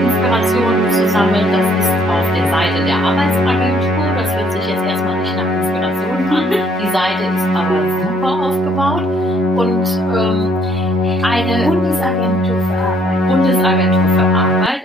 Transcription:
Already playing: synth drone F#2 F#3, analog synth pad A3 C#4 F#4 G#4, singing bowl A3
7.68 synth drone F#2 F#3, singing bowl F#4

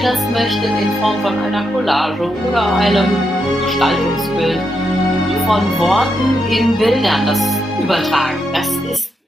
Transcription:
0.08 double bass section G#1, cello section G#3, viola section C4 D#4, violin section G#4 G#5
2.34 double bass section D#2, cello section F#3, viola section C4 G#4, violin section F#4 F#5
3.42 double bass section F1, viola section C#4 G#4, cello section C#4, violin section C#5 C#6
3.98 cello section A#3, violin section A#4 A#5
4.15 cello section G#3, violin section G#4 G#5
4.51 double bass section F#1, cello section F#3, viola section C#4 D#4, violin section F#4 F#5
5.62 double bass section G1, viola section A#3 D#4, cello section C#4, violin section C#5 C#6
6.17 cello section C4, violin section C5 C6
6.36 cello section A#3, violin section A#4 A#5
6.76 double bass section G#1, cello section G#3, viola section C4 D#4, violin section G#4 G#5
7.94 double bass section F1, viola section C#4 F4, cello section D#4, violin section D#5 D#6
8.35 cello section C#4, violin section C#5 C#6

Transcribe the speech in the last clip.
das möchtet, in Form von einer Collage oder einem äh, Gestaltungsbild von Worten in Bildern das übertragen. Das ist